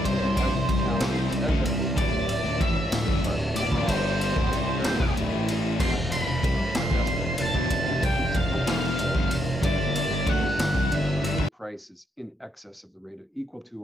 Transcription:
Already playing: string section C3 G3 G4 C5
0.04 fingered electric bass C2, distorted electric guitar C3 G3, lead electric guitar C5, kick, ride
0.20 fingered electric bass C2, distorted electric guitar C3 G3
0.37 fingered electric bass G2, distorted electric guitar G3 D4, kick, ride
0.53 fingered electric bass C2, distorted electric guitar C3 G3
0.69 fingered electric bass C2, distorted electric guitar C3 G3, kick, ride
0.84 fingered electric bass C2, distorted electric guitar C3 G3
1.00 fingered electric bass C2, distorted electric guitar C3 G3 C4, snare, ride
1.31 fingered electric bass C2, distorted electric guitar C3 G3, ride
1.48 fingered electric bass D2, distorted electric guitar D3 A3, kick
1.64 fingered electric bass C2, distorted electric guitar C3 G3, ride
1.95 fingered electric bass D1, distorted electric guitar D2 A2, string section D3 A3 F#4 D5, lead electric guitar D5, kick, ride
2.12 fingered electric bass D1, distorted electric guitar D2 A2
2.29 ride
2.43 fingered electric bass D1, distorted electric guitar D2 A2
2.59 fingered electric bass A1, distorted electric guitar A2 E3, lead electric guitar E5, kick, ride
2.75 muted distorted electric guitar stroke, muted fingered electric bass stroke
2.91 fingered electric bass D1, distorted electric guitar D2 A2, snare, ride
3.06 fingered electric bass G1, distorted electric guitar G2 D3, kick
3.23 fingered electric bass D1, distorted electric guitar D2 A2, ride
3.55 fingered electric bass D1, distorted electric guitar D2 A2, lead electric guitar D5, ride
3.71 fingered electric bass D1, distorted electric guitar D2 A2, kick
3.87 fingered electric bass G1, distorted electric guitar G2 D3 G3, lead electric guitar C5, kick, ride
4.21 ride
4.35 fingered electric bass D1, distorted electric guitar D2 A2, kick
4.51 fingered electric bass C2, distorted electric guitar C3 G3 C4, ride
4.83 fingered electric bass D1, distorted electric guitar D2 A2, snare, ride
4.99 fingered electric bass F1, distorted electric guitar F2 C3, kick
5.15 fingered electric bass D1, distorted electric guitar D2 A2, ride
5.32 fingered electric bass A1, distorted electric guitar A2 E3 A3
5.48 ride
5.78 fingered electric bass E1, distorted electric guitar E2 B2, string section C5 F5, lead electric guitar C6, kick, crash
5.96 fingered electric bass E1, distorted electric guitar F2 C3
6.12 lead electric guitar B5, ride
6.27 fingered electric bass E1, distorted electric guitar F2 C3
6.43 fingered electric bass C2, distorted electric guitar C3 G3, lead electric guitar B5, kick, ride
6.59 muted distorted electric guitar stroke, muted fingered electric bass stroke
6.75 fingered electric bass E1, distorted electric guitar F2 C3, lead electric guitar C6, snare, ride
6.91 fingered electric bass A1, distorted electric guitar A2 E3, kick
7.07 fingered electric bass E1, distorted electric guitar F2 C3, ride
7.38 fingered electric bass E1, distorted electric guitar F2 C3, lead electric guitar A5, ride
7.55 fingered electric bass E1, distorted electric guitar E2 B2, kick
7.70 distorted electric guitar F2 C3, kick, ride
7.87 fingered electric bass E1, distorted electric guitar F2 C3
8.02 fingered electric bass C2, distorted electric guitar C3 G3, lead electric guitar G5, kick, ride
8.18 fingered electric bass E1, distorted electric guitar F2 C3
8.34 fingered electric bass E1, distorted electric guitar F2 C3, lead electric guitar F5, kick, ride
8.50 fingered electric bass E1, distorted electric guitar F2 C3
8.66 fingered electric bass E1, distorted electric guitar E2 B2 E3, lead electric guitar F5, snare, ride
8.98 fingered electric bass E1, distorted electric guitar F2 C3, ride
9.15 fingered electric bass G1, distorted electric guitar G2 D3, kick
9.30 fingered electric bass E1, distorted electric guitar F2 C3, ride
9.61 fingered electric bass G1, distorted electric guitar G2 D3, string section D3 G3 G4 D5, lead electric guitar D5, kick, ride
9.78 fingered electric bass G1, distorted electric guitar G2 D3
9.95 ride
10.11 fingered electric bass G1, distorted electric guitar G2 D3
10.26 fingered electric bass D2, distorted electric guitar D3 A3, lead electric guitar F#5, kick, ride
10.42 muted distorted electric guitar stroke, muted fingered electric bass stroke
10.58 fingered electric bass G1, distorted electric guitar G2 D3, snare, ride
10.75 fingered electric bass C2, distorted electric guitar C3 G3, kick
10.91 fingered electric bass G1, distorted electric guitar G2 D3, lead electric guitar E5, ride
11.22 fingered electric bass G1, distorted electric guitar G2 D3, lead electric guitar E5, ride
11.36 fingered electric bass G1, distorted electric guitar G2 D3, kick

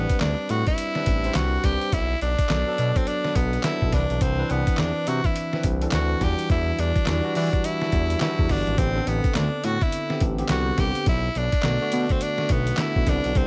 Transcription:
Already playing: tine electric piano G3 C4 D4 B4, tenor saxophone B3
0.09 kick, closed hi-hat
0.20 analog synth bass D2, tenor saxophone D4, snare, clap, closed hi-hat
0.49 analog synth bass A2, tenor saxophone F#4, closed hi-hat
0.66 tenor saxophone E4, kick, closed hi-hat
0.78 closed hi-hat
0.95 tine electric piano G3 C4 D4 B4, snare
1.06 analog synth bass A1, kick, closed hi-hat
1.24 tine electric piano G3 C4 D4 C5, closed hi-hat
1.34 analog synth bass C2, tenor saxophone F#4, snare, clap, closed hi-hat
1.64 analog synth bass C2, tine electric piano G3 C4 D4 B4, tenor saxophone G4, kick, snare, closed hi-hat
1.81 closed hi-hat
1.92 analog synth bass B1, tenor saxophone E4, kick, closed hi-hat
2.21 analog synth bass B1, tenor saxophone D4, closed hi-hat
2.38 kick, closed hi-hat
2.49 analog synth bass B1, tine electric piano F#3 B3 D4 A4, snare, clap, closed hi-hat
2.67 tine electric piano F#3 B3 D4 A4
2.78 analog synth bass B2, closed hi-hat
2.96 tenor saxophone C4, kick, closed hi-hat
3.07 tenor saxophone D4, closed hi-hat
3.24 tine electric piano F#3 B3 D4 B4, snare
3.35 analog synth bass B1, tenor saxophone B3, kick, closed hi-hat
3.53 closed hi-hat
3.63 tine electric piano F#3 B3 D4 A4, tenor saxophone E4, snare, clap, closed hi-hat
3.82 analog synth bass B1, kick
3.92 analog synth bass C2, tine electric piano E3 C4 D4 B4, tenor saxophone D4, kick, snare, closed hi-hat
4.10 analog synth bass B1, closed hi-hat
4.21 analog synth bass C2, tenor saxophone C4, kick, closed hi-hat
4.38 tine electric piano E3 C4 D4 B4
4.50 analog synth bass C2, tenor saxophone B3, closed hi-hat
4.67 kick, closed hi-hat
4.77 analog synth bass E2, tenor saxophone D4, snare, clap, closed hi-hat
5.07 analog synth bass C3, tenor saxophone F#4, closed hi-hat
5.24 tenor saxophone E4, kick, closed hi-hat
5.36 closed hi-hat
5.53 tine electric piano E3 C4 D4 B4, snare
5.63 analog synth bass C2, kick, closed hi-hat
5.81 tine electric piano E3 C4 D4 A4, closed hi-hat
5.91 analog synth bass D2, tenor saxophone F#4, snare, clap, closed hi-hat
6.21 analog synth bass E2, tine electric piano E3 G3 D4 F#4, tenor saxophone G4, kick, snare, closed hi-hat
6.39 closed hi-hat
6.50 analog synth bass E2, tenor saxophone E4, kick, closed hi-hat
6.79 analog synth bass E2, tenor saxophone D4, closed hi-hat
6.96 kick, closed hi-hat
7.06 analog synth bass E2, tine electric piano E3 G3 D4 F#4, snare, clap, closed hi-hat
7.24 tine electric piano E3 G3 D4 F#4
7.35 analog synth bass E3, tenor saxophone D4, open hi-hat
7.53 kick, closed hi-hat
7.64 tenor saxophone E4, closed hi-hat
7.81 tine electric piano E3 G3 D4 F#4, snare
7.92 analog synth bass E2, kick, closed hi-hat
8.10 closed hi-hat
8.20 tine electric piano E3 G3 D4 F#4, tenor saxophone E4, snare, clap, closed hi-hat
8.39 analog synth bass E2, kick
8.49 analog synth bass G1, tenor saxophone D4, kick, snare, open hi-hat
8.67 analog synth bass G#1, closed hi-hat
8.78 analog synth bass A1, tine electric piano D3 B3 C4 G4, tenor saxophone C4, kick, closed hi-hat
8.95 tine electric piano D3 B3 C4 A4
9.07 analog synth bass A1, tenor saxophone B3, closed hi-hat
9.24 kick, closed hi-hat
9.35 analog synth bass D2, tenor saxophone D4, snare, clap, closed hi-hat
9.64 analog synth bass A2, tenor saxophone F#4, closed hi-hat
9.81 tenor saxophone E4, kick, closed hi-hat
9.92 closed hi-hat
10.10 tine electric piano D3 B3 C4 G4, snare
10.20 analog synth bass A1, kick, closed hi-hat
10.38 tine electric piano D3 B3 C4 G4, closed hi-hat
10.49 analog synth bass C2, tenor saxophone F#4, snare, clap, closed hi-hat
10.78 analog synth bass C2, tine electric piano D3 B3 C4 G4, tenor saxophone G4, kick, snare, closed hi-hat
10.95 closed hi-hat
11.06 analog synth bass B1, tenor saxophone E4, kick, closed hi-hat
11.35 analog synth bass B1, tenor saxophone D4, closed hi-hat
11.52 kick, closed hi-hat
11.63 analog synth bass B1, tine electric piano D3 A3 B3 F#4, snare, clap, closed hi-hat
11.81 tine electric piano D3 A3 B3 F#4
11.92 analog synth bass B2, closed hi-hat
12.09 tenor saxophone C4, kick, closed hi-hat
12.21 tenor saxophone D4, closed hi-hat
12.38 tine electric piano D3 A3 B3 F#4, snare
12.49 analog synth bass B1, tenor saxophone B3, kick, closed hi-hat
12.67 closed hi-hat
12.77 tine electric piano D3 A3 B3 A4, tenor saxophone E4, snare, clap, closed hi-hat
12.96 analog synth bass B1, kick
13.07 analog synth bass C2, tine electric piano D3 B3 C4 E4, tenor saxophone D4, kick, snare, closed hi-hat
13.24 analog synth bass B1, closed hi-hat
13.35 analog synth bass C2, tenor saxophone C4, kick, closed hi-hat

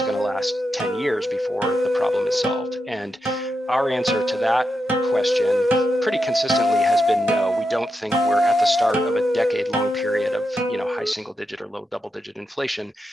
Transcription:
Already playing: koto C4 E4
0.00 shakuhachi C5
0.38 shakuhachi B4
0.80 koto B3, shakuhachi A4
1.23 shakuhachi B4
1.62 koto C4, shakuhachi B4
2.44 koto C4
3.25 koto C4, shakuhachi C5
4.07 koto B3
4.89 koto C4, shakuhachi B4
5.71 koto C4
6.08 shakuhachi E5
6.48 koto C4, shakuhachi F5
7.28 koto B3, shakuhachi E5
8.12 koto C4, shakuhachi F5
8.90 koto C4, shakuhachi A4
9.15 shakuhachi B4
9.73 koto C4, shakuhachi C5
10.57 koto B3, shakuhachi B4
10.99 shakuhachi A4

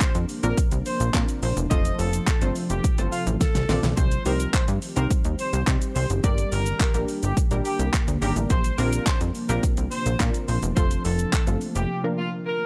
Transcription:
Already playing: ambient pad C3 F3 A#3 D4, synth stab A#3 C4 D4 F4 A#4
0.01 horn section C5, kick, clap, closed hi-hat, shaker
0.15 analog synth bass F2, closed hi-hat, shaker
0.29 open hi-hat, shaker
0.43 analog synth bass A#1, synth stab A#3 C4 D4 F4 A#4, horn section A#4, closed hi-hat, shaker
0.57 kick, closed hi-hat, shaker
0.71 analog synth bass C2, closed hi-hat, shaker
0.86 horn section C5, open hi-hat, shaker
1.00 analog synth bass A#1, closed hi-hat, shaker
1.14 analog synth bass A#2, synth stab A#3 C4 D4 F4 A#4, kick, clap, closed hi-hat, shaker
1.29 closed hi-hat, shaker
1.43 analog synth bass A#1, horn section C5, open hi-hat, shaker
1.57 analog synth bass E1, closed hi-hat, shaker
1.71 analog synth bass F1, ambient pad C3 A3 F4, synth stab A3 C4 F4 A4 C5, horn section D#5, kick, closed hi-hat, shaker
1.85 closed hi-hat, shaker
1.99 analog synth bass F1, horn section A4, open hi-hat, shaker
2.13 closed hi-hat, shaker
2.27 horn section A4, kick, clap, closed hi-hat, shaker
2.41 analog synth bass G1, synth stab A3 C4 F4 A4 C5, closed hi-hat, shaker
2.55 open hi-hat, shaker
2.70 analog synth bass F1, horn section G4, closed hi-hat, shaker
2.84 kick, closed hi-hat, shaker
2.98 analog synth bass G1, synth stab A3 C4 F4 A4 C5, closed hi-hat, shaker
3.12 horn section F4, open hi-hat, shaker
3.27 analog synth bass A1, closed hi-hat, shaker
3.41 horn section A4, kick, snare, closed hi-hat, shaker
3.55 analog synth bass C2, snare, closed hi-hat, shaker
3.69 analog synth bass A#1, synth stab A3 C4 F4 A4 D5, snare, open hi-hat, shaker
3.83 analog synth bass B1, snare, closed hi-hat, shaker
3.97 analog synth bass C2, ambient pad D#3 G3 C4 G4, horn section C5, kick, closed hi-hat, shaker
4.12 closed hi-hat, shaker
4.26 analog synth bass C2, synth stab G3 C4 D#4 G4 C5, horn section A#4, open hi-hat, shaker
4.40 closed hi-hat, shaker
4.54 horn section C5, kick, clap, closed hi-hat, shaker
4.68 analog synth bass G2, closed hi-hat, shaker
4.82 open hi-hat, shaker
4.96 analog synth bass C2, synth stab G3 C4 D#4 G4 C5, horn section A#4, closed hi-hat, shaker
5.11 kick, closed hi-hat, shaker
5.25 analog synth bass D#2, closed hi-hat, shaker
5.39 horn section C5, open hi-hat, shaker
5.53 analog synth bass C2, closed hi-hat, shaker
5.67 analog synth bass C3, synth stab G3 C4 D#4 G4 C5, kick, clap, closed hi-hat, shaker
5.82 closed hi-hat, shaker
5.96 analog synth bass C2, horn section C5, open hi-hat, shaker
6.10 analog synth bass F#1, closed hi-hat, shaker
6.24 analog synth bass G1, ambient pad D3 A#3, synth stab G3 A#3 D4 G4 A#4, horn section D5, kick, closed hi-hat, shaker
6.38 closed hi-hat, shaker
6.52 analog synth bass G1, horn section A#4, open hi-hat, shaker
6.66 closed hi-hat, shaker
6.80 horn section A#4, kick, clap, closed hi-hat, shaker
6.94 analog synth bass A#1, synth stab G3 A#3 D4 G4 A#4, closed hi-hat, shaker
7.08 open hi-hat, shaker
7.23 analog synth bass G1, horn section G4, closed hi-hat, shaker
7.37 kick, closed hi-hat, shaker
7.51 analog synth bass A#1, synth stab G3 A#3 D4 G4 A#4, closed hi-hat, shaker
7.65 horn section G4, open hi-hat, shaker
7.79 analog synth bass C2, closed hi-hat, shaker
7.94 kick, clap, closed hi-hat, shaker
8.08 analog synth bass D2, closed hi-hat, shaker
8.22 analog synth bass G#1, synth stab G3 A#3 D4 G4 A#4, horn section G4, open hi-hat, shaker
8.36 analog synth bass A1, closed hi-hat, shaker
8.50 analog synth bass A#1, ambient pad C3 F3 D4, horn section C5, kick, closed hi-hat, shaker
8.64 closed hi-hat, shaker
8.78 analog synth bass A#1, synth stab A#3 C4 D4 F4 A#4, horn section A#4, open hi-hat, shaker
8.93 closed hi-hat, shaker
9.07 horn section C5, kick, clap, closed hi-hat, shaker
9.21 analog synth bass F2, closed hi-hat, shaker
9.35 open hi-hat, shaker
9.49 analog synth bass A#1, synth stab A#3 C4 D4 F4 G4, horn section A#4, closed hi-hat, shaker
9.63 kick, closed hi-hat, shaker
9.77 analog synth bass C2, closed hi-hat, shaker
9.92 horn section C5, open hi-hat, shaker
10.06 analog synth bass A#1, closed hi-hat, shaker
10.20 analog synth bass A#2, synth stab A#3 C4 D4 F4 A#4, kick, clap, closed hi-hat, shaker
10.34 closed hi-hat, shaker
10.48 analog synth bass A#1, horn section C5, open hi-hat, shaker
10.63 analog synth bass E1, closed hi-hat, shaker
10.76 analog synth bass F1, synth stab F3 A3 C4 F4 A4, ambient pad A3 F4, horn section C5, kick, closed hi-hat, shaker
10.91 closed hi-hat, shaker
11.05 analog synth bass F1, horn section A4, open hi-hat, shaker
11.19 closed hi-hat, shaker
11.33 horn section A4, kick, clap, closed hi-hat, shaker
11.47 analog synth bass G1, synth stab F3 A3 C4 F4 A4, closed hi-hat, shaker
11.61 open hi-hat, shaker
11.76 analog synth bass F1, horn section G4, closed hi-hat, shaker
11.89 ambient pad D3 F3 A#3
12.04 synth stab F3 A#3 D4 F4 A#4
12.18 horn section F4
12.46 horn section A#4

